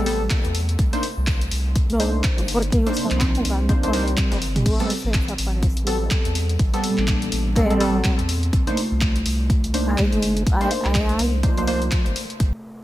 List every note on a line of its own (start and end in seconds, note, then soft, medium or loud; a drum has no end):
0.00 0.28 A1 medium
0.06 0.22 G3 loud
0.06 0.22 B3 medium
0.06 0.22 C4 medium
0.06 0.22 A4 loud
0.06 open hi-hat loud
0.06 open hi-hat medium
0.30 kick loud
0.30 snare loud
0.30 clap loud
0.30 closed hi-hat medium
0.45 0.76 E2 medium
0.45 closed hi-hat medium
0.55 closed hi-hat medium
0.55 open hi-hat medium
0.69 closed hi-hat soft
0.79 0.91 C2 medium
0.79 kick loud
0.79 closed hi-hat medium
0.93 1.06 A#3 medium
0.93 1.06 D4 medium
0.93 1.06 D#4 medium
0.93 1.06 C5 loud
0.93 snare soft
0.93 closed hi-hat medium
1.03 closed hi-hat medium
1.03 open hi-hat loud
1.17 1.49 C2 loud
1.27 kick loud
1.27 snare loud
1.27 clap loud
1.27 closed hi-hat medium
1.41 closed hi-hat medium
1.51 1.86 C2 medium
1.51 closed hi-hat medium
1.51 open hi-hat medium
1.76 kick loud
1.76 closed hi-hat medium
1.90 2.21 C2 medium
1.90 closed hi-hat medium
1.99 2.83 A#3 medium
1.99 2.83 D4 medium
1.99 2.83 D#4 medium
1.99 2.83 C5 medium
1.99 closed hi-hat medium
1.99 open hi-hat loud
2.24 kick loud
2.24 snare loud
2.24 clap loud
2.24 closed hi-hat medium
2.38 2.70 G1 medium
2.38 closed hi-hat medium
2.48 closed hi-hat medium
2.48 open hi-hat medium
2.62 closed hi-hat soft
2.72 2.84 C2 medium
2.72 kick loud
2.72 closed hi-hat medium
2.86 3.67 A#3 medium
2.86 3.67 D4 medium
2.86 3.67 D#4 medium
2.86 3.67 C5 medium
2.86 snare medium
2.86 closed hi-hat medium
2.97 closed hi-hat medium
2.97 open hi-hat loud
3.11 3.42 C2 loud
3.11 clap soft
3.11 closed hi-hat soft
3.21 kick loud
3.21 snare loud
3.21 clap loud
3.21 closed hi-hat medium
3.35 closed hi-hat medium
3.45 3.80 C2 medium
3.45 closed hi-hat medium
3.45 open hi-hat loud
3.69 3.81 A#3 medium
3.69 3.81 D4 medium
3.69 3.81 D#4 medium
3.69 3.81 C5 medium
3.69 kick loud
3.69 closed hi-hat medium
3.83 4.15 C2 medium
3.83 3.92 A#3 medium
3.83 3.92 D4 medium
3.83 3.92 D#4 medium
3.83 3.92 C5 loud
3.83 closed hi-hat medium
3.93 4.09 A#3 loud
3.93 4.09 D4 medium
3.93 4.10 D#4 medium
3.93 4.10 C5 loud
3.93 snare loud
3.93 closed hi-hat medium
3.93 open hi-hat loud
4.08 closed hi-hat soft
4.17 kick loud
4.17 clap loud
4.17 closed hi-hat medium
4.17 high tom medium
4.32 4.63 G1 medium
4.32 snare loud
4.32 closed hi-hat medium
4.32 high tom medium
4.42 open hi-hat medium
4.56 closed hi-hat soft
4.56 closed hi-hat medium
4.56 mid tom medium
4.66 4.78 A1 loud
4.66 kick loud
4.66 closed hi-hat medium
4.66 crash medium
4.80 4.93 G3 medium
4.80 4.93 B3 medium
4.80 4.93 C4 medium
4.80 4.93 A4 loud
4.80 snare soft
4.80 closed hi-hat medium
4.90 closed hi-hat medium
4.90 open hi-hat loud
5.04 5.36 A1 loud
5.14 kick loud
5.14 snare loud
5.14 clap loud
5.14 closed hi-hat medium
5.14 closed hi-hat loud
5.28 closed hi-hat medium
5.38 5.73 A1 medium
5.38 closed hi-hat medium
5.38 open hi-hat loud
5.63 kick loud
5.63 closed hi-hat medium
5.77 6.09 A1 medium
5.77 closed hi-hat medium
5.87 6.70 G3 medium
5.87 6.70 B3 medium
5.87 6.70 C4 medium
5.87 6.70 A4 medium
5.87 closed hi-hat medium
5.87 open hi-hat loud
6.11 kick loud
6.11 snare loud
6.11 clap loud
6.11 closed hi-hat medium
6.25 6.57 E2 medium
6.25 closed hi-hat medium
6.35 closed hi-hat medium
6.35 open hi-hat medium
6.49 closed hi-hat soft
6.59 6.71 A1 loud
6.59 kick loud
6.59 closed hi-hat medium
6.73 7.54 G3 medium
6.73 7.54 B3 medium
6.73 7.54 C4 medium
6.73 7.54 A4 loud
6.73 snare medium
6.73 closed hi-hat medium
6.84 closed hi-hat medium
6.84 open hi-hat loud
6.98 7.29 A1 loud
6.98 clap soft
7.08 kick loud
7.08 snare loud
7.08 clap loud
7.08 closed hi-hat medium
7.22 closed hi-hat medium
7.32 7.67 A1 medium
7.32 closed hi-hat medium
7.32 open hi-hat loud
7.56 7.68 G3 medium
7.56 7.68 B3 medium
7.56 7.68 C4 medium
7.56 7.68 A4 loud
7.56 kick loud
7.56 closed hi-hat medium
7.70 8.02 A1 medium
7.70 7.79 G3 medium
7.70 7.79 B3 medium
7.70 7.79 C4 medium
7.70 7.79 A4 loud
7.70 closed hi-hat medium
7.80 7.97 G3 loud
7.80 7.97 B3 medium
7.80 7.97 C4 medium
7.80 7.97 A4 loud
7.80 open hi-hat loud
7.80 open hi-hat medium
8.04 kick loud
8.04 snare loud
8.04 clap loud
8.04 closed hi-hat medium
8.19 8.51 E2 medium
8.19 closed hi-hat medium
8.29 closed hi-hat medium
8.29 open hi-hat medium
8.43 closed hi-hat soft
8.53 8.65 C2 loud
8.53 kick loud
8.53 closed hi-hat medium
8.67 8.80 A#3 medium
8.67 8.80 D4 medium
8.67 8.80 D#4 medium
8.67 8.80 C5 loud
8.67 snare soft
8.67 closed hi-hat medium
8.77 closed hi-hat medium
8.77 open hi-hat loud
8.91 9.23 C2 loud
9.01 kick loud
9.01 snare loud
9.01 clap loud
9.01 closed hi-hat medium
9.16 closed hi-hat medium
9.26 9.60 C2 loud
9.26 closed hi-hat medium
9.26 open hi-hat loud
9.50 kick loud
9.50 closed hi-hat medium
9.64 9.96 C2 medium
9.64 closed hi-hat medium
9.74 10.57 A#3 medium
9.74 10.57 D4 medium
9.74 10.57 D#4 medium
9.74 10.57 C5 medium
9.74 closed hi-hat medium
9.74 open hi-hat loud
9.98 kick loud
9.98 snare loud
9.98 clap loud
9.98 closed hi-hat medium
10.12 10.44 G1 medium
10.12 closed hi-hat medium
10.22 closed hi-hat medium
10.22 open hi-hat loud
10.37 closed hi-hat soft
10.47 10.59 C2 loud
10.47 kick loud
10.47 closed hi-hat medium
10.60 11.41 A#3 medium
10.60 11.41 D4 medium
10.60 11.41 D#4 medium
10.60 11.41 C5 loud
10.60 snare medium
10.60 closed hi-hat soft
10.71 closed hi-hat medium
10.71 open hi-hat loud
10.85 11.17 C2 loud
10.85 clap soft
10.95 kick loud
10.95 snare loud
10.95 clap loud
10.95 closed hi-hat medium
11.09 closed hi-hat medium
11.19 11.54 C2 loud
11.19 closed hi-hat medium
11.19 open hi-hat loud
11.43 11.55 A#3 medium
11.43 11.55 D4 medium
11.43 11.55 D#4 medium
11.43 11.55 C5 medium
11.43 kick loud
11.43 closed hi-hat medium
11.57 11.89 C2 medium
11.57 11.66 A#3 medium
11.57 11.66 D4 medium
11.57 11.66 D#4 medium
11.57 11.66 C5 loud
11.57 closed hi-hat soft
11.67 11.84 A#3 loud
11.67 11.84 D4 medium
11.67 11.84 D#4 medium
11.67 11.84 C5 loud
11.67 open hi-hat loud
11.67 open hi-hat medium
11.82 closed hi-hat soft
11.91 kick loud
11.91 snare loud
11.91 clap loud
11.91 closed hi-hat medium
12.06 12.14 G1 medium
12.06 closed hi-hat medium
12.16 closed hi-hat medium
12.16 open hi-hat loud
12.30 closed hi-hat soft
12.40 12.52 A1 loud
12.40 kick loud
12.40 closed hi-hat medium